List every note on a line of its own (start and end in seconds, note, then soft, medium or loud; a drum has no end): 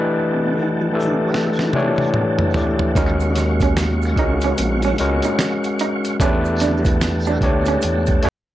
0.00 0.78 E3 loud
0.00 0.79 A3 loud
0.00 0.79 D4 loud
0.00 2.92 E4 medium
0.00 0.79 G4 medium
0.00 2.92 A4 medium
0.00 0.82 B4 loud
0.00 2.98 D#5 medium
0.00 8.29 F#5 medium
0.00 2.92 G5 medium
0.00 2.98 G#5 medium
0.00 2.92 A5 medium
0.93 1.64 E3 medium
0.93 1.65 A3 medium
0.93 1.65 D4 medium
0.93 1.65 G4 medium
0.93 1.65 A4 medium
1.34 snare medium
1.59 snare medium
1.73 2.46 E3 medium
1.73 2.46 A3 medium
1.73 2.46 D4 medium
1.73 2.46 G4 medium
1.73 2.46 C#5 loud
1.73 high tom medium
1.98 high tom medium
2.14 mid tom medium
2.39 mid tom medium
2.54 2.91 E3 medium
2.54 2.91 A3 medium
2.54 2.91 D4 medium
2.54 2.92 G4 medium
2.54 2.92 B4 medium
2.54 floor tom medium
2.79 floor tom medium
2.95 4.14 D#2 loud
2.95 4.03 G#3 loud
2.95 4.03 C#4 loud
2.95 3.14 D#4 medium
2.95 4.03 F#4 loud
2.95 6.17 G#4 medium
2.95 4.04 A#4 loud
2.95 6.17 F5 medium
2.95 6.17 C#6 medium
2.95 kick loud
2.95 closed hi-hat medium
2.95 maracas medium
3.20 maracas medium
3.36 muted clean electric guitar stroke soft
3.36 snare soft
3.36 closed hi-hat medium
3.36 maracas medium
3.60 3.73 C#4 medium
3.60 kick medium
3.60 closed hi-hat medium
3.60 maracas soft
3.77 finger snap medium
3.77 muted clean electric guitar stroke soft
3.77 snare loud
3.77 closed hi-hat medium
3.77 maracas medium
4.02 maracas soft
4.16 4.53 C#2 medium
4.16 4.89 G#3 medium
4.16 4.89 C#4 medium
4.16 4.36 D#4 medium
4.16 4.89 F#4 medium
4.16 4.90 A#4 medium
4.16 kick medium
4.16 closed hi-hat medium
4.41 4.55 C#4 medium
4.41 closed hi-hat soft
4.41 maracas soft
4.58 4.94 A#1 loud
4.58 closed hi-hat loud
4.58 maracas medium
4.82 4.95 C#4 medium
4.82 closed hi-hat soft
4.82 maracas soft
4.98 5.21 C#2 medium
4.98 6.06 G#3 medium
4.98 6.06 C#4 medium
4.98 6.07 F#4 medium
4.98 6.07 A#4 medium
4.98 muted clean electric guitar stroke soft
4.98 closed hi-hat medium
5.22 5.36 D#4 medium
5.22 closed hi-hat soft
5.22 maracas medium
5.39 finger snap medium
5.39 snare loud
5.39 closed hi-hat medium
5.39 maracas medium
5.64 closed hi-hat soft
5.64 maracas soft
5.79 5.98 D#4 medium
5.79 closed hi-hat medium
5.79 maracas soft
6.05 closed hi-hat soft
6.05 maracas soft
6.20 7.38 E2 loud
6.20 7.27 A3 loud
6.20 6.39 C#4 medium
6.20 7.27 D4 loud
6.20 7.28 G4 loud
6.20 8.29 A4 medium
6.20 7.28 B4 loud
6.20 8.29 G5 medium
6.20 8.29 A5 medium
6.20 kick loud
6.20 closed hi-hat medium
6.20 maracas medium
6.45 maracas medium
6.60 6.79 D4 medium
6.60 snare soft
6.60 closed hi-hat medium
6.60 maracas medium
6.85 kick medium
6.85 closed hi-hat medium
6.85 maracas soft
7.01 finger snap medium
7.01 snare loud
7.01 closed hi-hat medium
7.01 maracas medium
7.26 7.38 D4 medium
7.26 maracas soft
7.41 7.77 D2 medium
7.41 8.13 A3 medium
7.41 8.13 D4 medium
7.41 8.14 G4 medium
7.41 8.14 C#5 loud
7.41 muted clean electric guitar stroke soft
7.41 kick medium
7.41 closed hi-hat medium
7.65 7.79 C#4 medium
7.65 closed hi-hat soft
7.65 maracas soft
7.82 8.19 E2 medium
7.82 closed hi-hat medium
7.82 maracas medium
8.06 kick medium
8.06 closed hi-hat soft
8.06 maracas medium
8.23 8.29 F#2 loud
8.23 8.29 A3 medium
8.23 8.29 C#4 medium
8.23 8.29 D4 medium
8.23 8.29 F#4 medium
8.23 8.29 C#5 loud
8.23 closed hi-hat medium